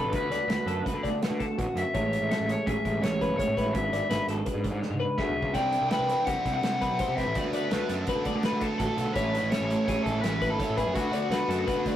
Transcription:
Already playing: C3 E3 G3 C4 D4 A4 B4
0.04 A1
0.13 D2 B3 F#4 B4, kick, closed hi-hat
0.31 D2 F#4 D5, snare, closed hi-hat
0.48 D2 F#4 B4, snare, closed hi-hat
0.66 F#2 D3 B3 A4, closed hi-hat
0.85 F#4 B4, kick, snare, closed hi-hat
0.94 D3
1.03 A2 B3 D5, kick, snare, closed hi-hat
1.11 D3
1.22 F#4 B4, snare, closed hi-hat
1.30 D3
1.40 A4, kick, snare, closed hi-hat
1.57 A1 D2 B3 F#4, kick, closed hi-hat
1.76 F#2 F#4 E5, closed hi-hat
1.93 A1 A2 G#3 C#4 E4 C#5, kick, closed hi-hat
2.13 E4, closed hi-hat
2.21 A1
2.31 C#4 A4, snare, closed hi-hat
2.40 A1
2.48 E3 G#3 C#5, snare, closed hi-hat
2.67 A1 C#4 G#4 E5, kick, closed hi-hat
2.84 A1 E2 G#3, kick, closed hi-hat
3.01 A1 C#4 C#5, snare, closed hi-hat
3.21 B4, kick, snare, closed hi-hat
3.29 G#1
3.38 A2 G#3 C#4 E4 C#5, kick, snare, closed hi-hat
3.47 A2
3.57 E4 B4, kick, snare, closed hi-hat
3.65 A1
3.72 G#1 G#2 B3 D4 F#4 E5, kick, closed hi-hat
3.91 G#1 F#4 D5, snare, closed hi-hat
4.08 G#1 D4 B4, snare, closed hi-hat
4.27 G#1 G#3 B3 A4, snare, closed hi-hat
4.45 D4 B4, kick, closed hi-hat
4.54 G#2
4.63 G#2 B3 D5, kick, closed hi-hat
4.71 G#2
4.81 D4 C#5, snare
4.90 G#2, high tom
5.00 B4
5.17 D2 G#2 B3 D4 F#4 G#4 E5, kick, snare
5.29 floor tom
5.36 C#2 F#4
5.42 kick
5.53 C2 C3 G3 C4 D4 E4 D5 G5, kick, closed hi-hat
5.72 D4, closed hi-hat
5.81 C2
5.89 C3 G3 C4 E4 B4 G5, snare, closed hi-hat
5.99 C2
6.08 E3 G3 C4 E4, snare, closed hi-hat
6.26 C2 C3 G3 C4 G4 F#5, kick, closed hi-hat
6.30 E4
6.44 C2 C3, kick, snare, closed hi-hat
6.54 F#5
6.63 C2 C3 G3 C4 E4, snare, closed hi-hat
6.81 G3 C4 E4 B4, kick, closed hi-hat
6.90 B1
6.99 B2 C3 G3 C4 E4 C5, kick, closed hi-hat
7.08 C3
7.16 C3 B4 E5, kick, snare, closed hi-hat
7.26 A1
7.35 D2 D3 F#3 A3 B3 D4 F#4 D5, kick, closed hi-hat
7.53 D2 F#4 B4 D5, closed hi-hat
7.71 D2 D3 F#3 A3 D4 F#4 B4, snare, closed hi-hat
7.88 F#2 D3 A3 B3 D4 A4, snare, closed hi-hat
7.92 F#3
8.06 D3 F#3 A3 D4 F#4 B4, kick, closed hi-hat
8.16 D3
8.25 A2 B3 D5, kick, closed hi-hat
8.36 D3
8.41 D3 F#3 A3 D4 F#4 B4, snare, closed hi-hat
8.52 D3
8.60 F#3 A3 D4 A4, kick, closed hi-hat
8.78 A1 D2 D3 F#3 A3 B3 D4 F#4 A4, kick, snare, closed hi-hat
8.97 B1 F#4, closed hi-hat
9.13 A1 A2 E3 A3 C#4 E4 B4 C#5, kick, closed hi-hat
9.32 D4, snare, closed hi-hat
9.42 A1 E4
9.51 E3 A3 C#4 E4 A4 C#5, snare, closed hi-hat
9.60 A1
9.68 E3 A3 C#4 E4, closed hi-hat
9.86 A1 A2 E3 A3 C#4 E4 G#4 C#5, kick, closed hi-hat
10.03 A1 E2 A3 A4, kick, closed hi-hat
10.20 E3 A3 C#4 B4, closed hi-hat
10.24 A1 C#4 E4, snare
10.40 A3 C#4 E4 B4, kick, closed hi-hat
10.50 G#1 A4
10.57 A2 E3 A3 C#4 E4 C#5, kick, snare, closed hi-hat
10.69 A2
10.76 E4 G#4 B4, kick, closed hi-hat
10.87 F#2
10.93 D2 D3 A3 B3 D4 F#4, kick, closed hi-hat
11.12 D2 B3 D5, closed hi-hat
11.30 D2 D3 A3 B3 D4 F#4 B4, snare, closed hi-hat
11.48 F#2 D3 A3 B3 D4 F#4 A4, closed hi-hat
11.65 D3 A3 B3 D4 F#4 B4, kick, snare, closed hi-hat
11.76 D3
11.85 A2 B3 D5, kick, closed hi-hat

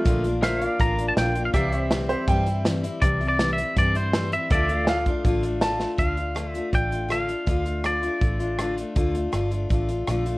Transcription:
Already playing: A3 F4
0.05 A#1 A#2 D3 A#3 D4 F4, kick, closed hi-hat
0.24 A#3 D4 F4, closed hi-hat
0.42 D3 A#3 D4 F4 A#4 C5 E5 F5, snare, closed hi-hat
0.61 A#3 D4 F4 F5, closed hi-hat
0.68 D5
0.79 A1 A#2 D3 A#3 D4 F4 A#5, kick, closed hi-hat
0.98 A#3 D4 F4, closed hi-hat
1.08 A5
1.16 A#1 D3 A#3 D4 F4 G5, snare, closed hi-hat
1.35 A#3 D4 F4, closed hi-hat
1.45 F5
1.53 C2 C3 E3 G3 C4 E4 G4 D5 E5 F5, kick, closed hi-hat
1.72 G3 C4 E4, closed hi-hat
1.77 C5 E5
1.91 E3 G3 C4 E4, snare, closed hi-hat
2.09 G3 C4 E4 C5, closed hi-hat
2.28 G2 C3 E3 G3 C4 E4 G5, kick, closed hi-hat
2.46 G3 C4 E4, closed hi-hat
2.65 E3 G3 C4 E4, snare, closed hi-hat
2.84 G3 C4 E4, closed hi-hat
3.02 C2 C3 E3 G3 C4 E4 D5, kick, closed hi-hat
3.20 G3 C4 E4, closed hi-hat
3.29 D5
3.39 E3 G3 C4 E4, snare, closed hi-hat
3.53 E5
3.58 G3 C4 E4, closed hi-hat
3.76 G2 C3 E3 G3 C4 E4 D5, kick, closed hi-hat
3.95 G3 C4 E4 C5, closed hi-hat
4.13 E3 G3 C4 E4, snare, closed hi-hat
4.32 G3 C4 E4 E5, closed hi-hat
4.50 D2 D3 A3 D4 F4 A4 D5 E5, kick, closed hi-hat
4.69 A3 D4 F4, closed hi-hat
4.73 F5
4.85 D3 E5, snare, closed hi-hat
4.89 A3 D4 F4 F5
5.06 A3 D4 F4, kick, closed hi-hat
5.25 A1 D3 A3 D4 F4, kick, closed hi-hat
5.43 A3 D4 F4, closed hi-hat
5.61 D3 A3 D4 F4 A5, snare, closed hi-hat
5.79 A3 D4 F4, snare
5.98 D2 D3 A3 D4 F4 F5, kick, closed hi-hat
6.17 A3 D4 F4, closed hi-hat
6.35 D3 A3 D4 F4, cross-stick, closed hi-hat
6.48 E5
6.54 A3 D4 F4, closed hi-hat
6.72 A1 D3 A3 D4 F4 G5, kick, closed hi-hat
6.91 A3 D4 F4, closed hi-hat
7.09 D3 A3 D4 F4 F5, cross-stick, closed hi-hat
7.28 A3 D4 F4, closed hi-hat
7.46 D2 D3 A3 D4 F4, kick, closed hi-hat
7.65 A3 D4 F4, closed hi-hat
7.84 D3 A3 D4 F4 D5, cross-stick, closed hi-hat
8.02 A3 D4 F4, closed hi-hat
8.21 A1 D3 A3 D4 F4, kick, closed hi-hat
8.39 A3 D4 F4, closed hi-hat
8.58 D3 A3 D4 F4, cross-stick, closed hi-hat
8.77 A3 D4 F4, closed hi-hat
8.95 D2 D3 A3 D4 F4, kick, closed hi-hat
9.15 A3 D4 F4, closed hi-hat
9.32 G1 D3 A3 D4 F4, cross-stick, closed hi-hat
9.51 A3 D4 F4, closed hi-hat
9.69 A1 D3 A3 D4 F4, kick, closed hi-hat
9.89 A3 D4 F4, closed hi-hat
10.07 A#1 D3 A3 D4 F4, cross-stick, closed hi-hat
10.25 A3 D4 F4, closed hi-hat

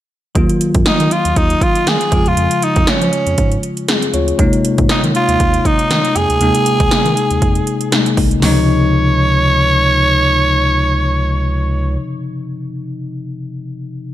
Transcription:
0.35 D#2 D#3 F#3 A#3 F4, kick, closed hi-hat
0.49 closed hi-hat
0.61 closed hi-hat
0.74 F#2, kick, closed hi-hat
0.86 D#3 D#4, snare, closed hi-hat
1.00 D#3, closed hi-hat
1.11 F4, closed hi-hat
1.25 D#2, closed hi-hat
1.36 D#2 D#4, kick, closed hi-hat
1.50 closed hi-hat
1.61 F4, kick, closed hi-hat
1.75 closed hi-hat
1.87 D#3 G#4, snare, closed hi-hat
2.01 closed hi-hat
2.11 F2 C#3 F3 G#3 F4, kick, closed hi-hat
2.26 E2 F4, closed hi-hat
2.37 F2, closed hi-hat
2.51 closed hi-hat
2.62 D#4, closed hi-hat
2.76 F2, kick, closed hi-hat
2.87 F3 C#4, snare, closed hi-hat
3.01 F3, closed hi-hat
3.13 closed hi-hat
3.27 F2, closed hi-hat
3.38 G#2, kick, closed hi-hat
3.52 closed hi-hat
3.63 closed hi-hat
3.77 closed hi-hat
3.88 C4 G#4, snare, closed hi-hat
4.02 closed hi-hat
4.14 D2 F4 C#5, closed hi-hat
4.28 closed hi-hat
4.38 D#2 C3 G#3 A#3 D#4, kick, closed hi-hat
4.53 closed hi-hat
4.65 closed hi-hat
4.78 G#2, kick, closed hi-hat
4.89 D#3 D#4, snare, closed hi-hat
5.04 D#3, closed hi-hat
5.15 F4, closed hi-hat
5.28 D#2, closed hi-hat
5.40 D#2, kick, closed hi-hat
5.54 closed hi-hat
5.65 D#4, kick, closed hi-hat
5.79 closed hi-hat
5.90 D#3, snare, closed hi-hat
6.05 closed hi-hat
6.16 F2 G#4, closed hi-hat
6.30 D2, closed hi-hat
6.40 D#2 C3 G#3 A#3 D#4, closed hi-hat
6.55 closed hi-hat
6.66 closed hi-hat
6.80 D#2, kick, closed hi-hat
6.91 D#3, snare, closed hi-hat
7.05 D#3, closed hi-hat
7.17 closed hi-hat
7.31 D#2, closed hi-hat
7.42 F2, kick, closed hi-hat
7.55 closed hi-hat
7.67 closed hi-hat
7.81 closed hi-hat
7.91 C3 G#3 A#3 D#4, snare, closed hi-hat
8.06 closed hi-hat
8.17 C2, kick, open hi-hat
8.31 closed hi-hat
8.40 C#2 C3 C#3 F3 C#5, snare, open hi-hat
8.45 D#4

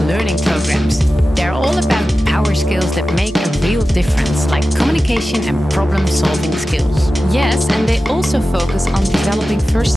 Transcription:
Already playing: D2 A3 F4 D5
0.20 cross-stick
0.29 closed hi-hat
0.38 shaker
0.46 snare
0.56 shaker
0.58 shaker
0.60 shaker
0.62 closed hi-hat, shaker
0.64 shaker
0.67 shaker
0.69 shaker
0.71 snare, closed hi-hat, shaker
0.83 D2
0.92 kick, shaker
1.01 kick, closed hi-hat
1.19 D2, kick
1.37 closed hi-hat
1.64 cross-stick
1.73 closed hi-hat
1.82 shaker
1.91 snare
2.09 kick, closed hi-hat
2.18 closed hi-hat
2.27 D2, cross-stick
2.45 cross-stick, closed hi-hat, shaker
2.64 D2
2.81 closed hi-hat
3.09 cross-stick
3.17 kick, closed hi-hat
3.26 shaker
3.35 snare
3.45 shaker
3.53 F1, closed hi-hat
3.62 snare, closed hi-hat
3.80 kick, shaker
3.89 kick, closed hi-hat
4.08 D2 A4, kick
4.26 closed hi-hat
4.53 cross-stick
4.62 closed hi-hat
4.71 shaker
4.80 snare
4.98 kick, closed hi-hat
5.08 closed hi-hat
5.16 D2, cross-stick
5.34 cross-stick, closed hi-hat, shaker
5.53 D2
5.71 closed hi-hat
5.98 cross-stick
6.07 closed hi-hat
6.16 shaker
6.25 snare
6.34 shaker
6.43 closed hi-hat
6.52 snare, closed hi-hat
6.62 D2
6.70 kick, shaker
6.79 kick, closed hi-hat
6.97 D2, kick
7.15 closed hi-hat
7.43 cross-stick
7.52 closed hi-hat
7.61 shaker
7.70 snare
7.88 kick, closed hi-hat
7.97 closed hi-hat
8.06 D2, cross-stick
8.24 cross-stick, closed hi-hat, shaker
8.42 F1
8.60 closed hi-hat
8.69 cross-stick
8.87 cross-stick
8.96 kick, closed hi-hat
9.05 shaker
9.14 D2, snare
9.23 shaker
9.32 closed hi-hat
9.41 snare, closed hi-hat
9.59 kick, shaker
9.68 kick, closed hi-hat
9.86 D2, kick

